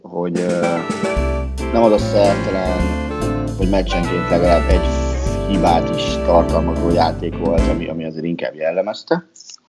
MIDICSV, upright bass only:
0, 0, Header, 1, 3, 480
1, 0, Start_track
1, 0, Key_signature, 0, "major"
1, 0, Tempo, 410116
1, 1361, Time_signature, 4, 2, 24, 8
1, 10001, End_track
2, 0, Start_track
2, 0, Title_t, "Upright bass"
2, 0, Program_c, 0, 32
2, 1359, Note_on_c, 0, 36, 78
2, 2100, Note_off_c, 0, 36, 0
2, 2316, Note_on_c, 0, 33, 80
2, 2911, Note_off_c, 0, 33, 0
2, 2943, Note_on_c, 0, 36, 59
2, 3092, Note_off_c, 0, 36, 0
2, 3099, Note_on_c, 0, 37, 69
2, 3256, Note_off_c, 0, 37, 0
2, 3270, Note_on_c, 0, 38, 82
2, 3718, Note_off_c, 0, 38, 0
2, 3740, Note_on_c, 0, 33, 72
2, 4193, Note_off_c, 0, 33, 0
2, 4229, Note_on_c, 0, 31, 83
2, 4678, Note_off_c, 0, 31, 0
2, 4696, Note_on_c, 0, 35, 71
2, 5152, Note_off_c, 0, 35, 0
2, 5191, Note_on_c, 0, 36, 84
2, 6108, Note_off_c, 0, 36, 0
2, 6153, Note_on_c, 0, 31, 82
2, 6602, Note_off_c, 0, 31, 0
2, 6624, Note_on_c, 0, 35, 74
2, 7078, Note_off_c, 0, 35, 0
2, 7110, Note_on_c, 0, 36, 84
2, 7561, Note_off_c, 0, 36, 0
2, 7586, Note_on_c, 0, 37, 66
2, 8040, Note_off_c, 0, 37, 0
2, 8075, Note_on_c, 0, 31, 76
2, 8822, Note_off_c, 0, 31, 0
2, 8865, Note_on_c, 0, 36, 89
2, 9028, Note_off_c, 0, 36, 0
2, 10001, End_track
3, 0, Start_track
3, 0, Title_t, "Muted upright bass strokes"
3, 2136, Note_on_c, 9, 29, 36
3, 2253, Note_off_c, 9, 29, 0
3, 10001, End_track
0, 0, End_of_file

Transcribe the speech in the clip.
hogy uh, nem az a szertelen, hogy meccsenként legalább egy hibát is tartalmazó játék volt, ami, ami azért inkább jellemezte.